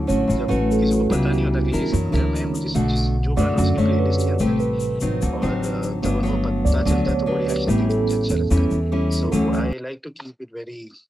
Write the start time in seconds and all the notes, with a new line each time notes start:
Already playing: D3 F#3 C#4 E4
0.07 A1 A3 C#4 F#4 C#5, shaker
0.28 A1 A2, shaker
0.48 A1 A3 C#4 F#4 B4, shaker
0.71 A4, shaker
0.90 F#4, shaker
1.10 C#2 C#3 G3 B3 E4, shaker
1.32 G4, shaker
1.72 E2 D4 E4 A#4, shaker
1.92 F#2 E3 F#3 A#3 D4, shaker
2.12 D2 D4 E4 A#4, shaker
2.36 shaker
2.55 shaker
2.74 B1 B2 D3 A3 D4 F#4, shaker
2.96 shaker
3.36 F#2 A3 D4 F#4 D5, shaker
3.56 F#2 D3 F#3 A3 C#4, shaker
3.77 F#2 A3 D4 F#4 C#5, shaker
3.99 B4
4.18 G4, shaker
4.38 A1 C3 G3 A3 C4 G4 B4, shaker
4.60 B4, shaker
4.80 shaker
5.01 A1 F#3 C4 D#4, shaker
5.21 D2 D3 F#3 C4, shaker
5.42 A1 F#3 C4 D#4, shaker
5.63 shaker
5.83 shaker
6.02 G1 G2 F#3 A3 B3 D4, shaker
6.23 F#3 B3 D4, shaker
6.65 D2 D5, shaker
6.85 D2 D3 F#3 A3 B3 D4, shaker
7.06 D2 C#5, shaker
7.26 F#3 B3 D4 B4
7.49 G4, shaker
7.67 A1 A2 G3 B3 C#4 E4, shaker
7.89 A4, shaker
8.10 shaker
8.29 E2, shaker
8.50 E2 E3 G3 C#4 E4, shaker
8.71 E2, shaker
8.92 G3 C#4 E4
9.12 shaker
9.31 D2 D3 E3 F#3 A3 C#4, shaker
9.53 shaker